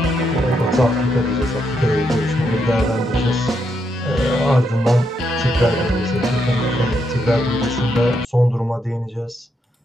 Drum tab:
HH |o---o---o---o---|o---o---o---o---|o---o---o-------|
SD |----oo------o---|----oo------o--o|----o-------o---|
T1 |----------------|----------------|-------------o--|
T2 |----------------|----------------|--------------o-|
FT |----------------|----------------|---------------o|
BD |o-o-----o-------|o-o-----o-------|o-o-----o-------|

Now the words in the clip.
e, Batı Afrika diyeceğiz. Afrika'daki gelişmeleri değerlendireceğiz. E, ardından Tigray bölgesi, Etiyopya'nın kuzeyindeki Tigray bölgesinde son duruma değineceğiz.